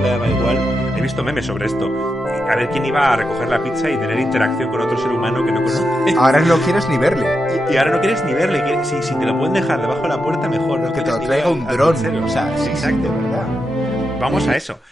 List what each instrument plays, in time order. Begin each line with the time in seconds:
Already playing: double bass section G1, cello section G2, harp G2 A3 B3 G4, viola section D5
0.03 harp F4 D5, violin section B4 B5
0.25 double bass section C2, cello section C3, harp C3, timpani C3, violin section C5 C6, viola section E5
0.48 harp E4
0.93 cello section E3, harp G3
1.16 cello section D3, harp C5
1.39 cello section C3, harp C3 E4
1.46 harp G3
1.51 harp E4
1.55 harp C5
1.60 bassoon C3, clarinet E4, oboe E5, flute section C6
2.03 clarinet G4
2.23 bassoon D3, clarinet C5, flute section A5
2.45 clarinet B4
2.67 harp E3, clarinet A4
2.74 harp G3
2.78 harp E4
2.82 harp C5, flute section G5
2.87 bassoon E3, clarinet G4, oboe C5
3.30 clarinet A4
3.50 clarinet G4, oboe E5, flute section G5
3.73 clarinet E4
3.93 harp A2, clarinet G4
4.00 harp A3
4.04 harp E4
4.08 bassoon A2, harp C5
4.14 clarinet C4, flute section A5
4.55 clarinet E4
4.75 bassoon B2, clarinet A4, oboe D5
4.96 clarinet G4
5.17 harp C3, clarinet F4
5.24 harp A3
5.28 harp E4
5.33 bassoon C3, harp C5
5.37 clarinet E4, oboe C5, flute section A5
5.79 clarinet F4
5.99 clarinet E4
6.20 clarinet C4
6.40 harp C3, clarinet E4
6.48 harp A3
6.52 harp E4
6.57 harp C5
6.61 bassoon C3, clarinet G4, oboe E5, flute section A5
7.03 clarinet A4
7.24 clarinet D5, flute section G5
7.45 clarinet C5
7.66 harp D3, clarinet B4
7.73 harp A3
7.77 harp F4
7.82 harp C5
7.86 bassoon D3, clarinet A4, oboe F5, flute section F5
8.30 clarinet B4
8.50 clarinet A4
8.71 clarinet F4
8.92 harp C3, clarinet A4
8.99 harp A3
9.04 harp E4
9.08 harp C5
9.12 bassoon C3, clarinet C4, flute section A5
9.56 harp D3, clarinet E4
9.64 harp A#3
9.68 harp D4
9.72 harp A#4
9.77 bassoon D3, clarinet A4, oboe F5, flute section A5
10.00 clarinet G4
10.21 clarinet F4
10.25 harp E3
10.30 harp G#3
10.34 harp B3
10.39 harp B4
10.44 bassoon E3, clarinet E4, oboe E5, flute section G#5
11.11 flute section G#5
11.32 flute section A5
11.55 flute section B5
11.77 double bass section A1, harp A2, viola section E3, cello section A3, violin section A3 A4
11.89 harp A3
11.99 harp C4
12.10 harp A4
12.20 double bass section E2, viola section C4, harp C4, cello section E4, violin section E4 E5
12.31 harp C5
12.41 double bass section D2, viola section B3, violin section D4 D5, cello section D4, harp A5
12.52 harp C5
12.63 harp A4
12.74 harp C4
12.83 double bass section C2, viola section A3, harp A3, violin section C4 C5, cello section C4
12.95 harp E3
13.04 double bass section A1, harp C3, viola section E3, violin section A3 A4, cello section A3
13.15 harp A3
13.26 harp E4
13.36 harp A4
13.45 double bass section B1, viola section G3, violin section B3 B4, cello section B3, harp E4
13.57 harp E5
13.66 double bass section C2, viola section A3, violin section C4 C5, cello section C4, harp A5
13.77 harp E5
13.87 harp A4
13.98 harp E4
14.08 harp A3
14.19 harp C4
14.29 double bass section D2, harp D3, viola section A3, cello section D4, violin section D5
14.40 harp A3
14.50 harp F4, violin section A4 F5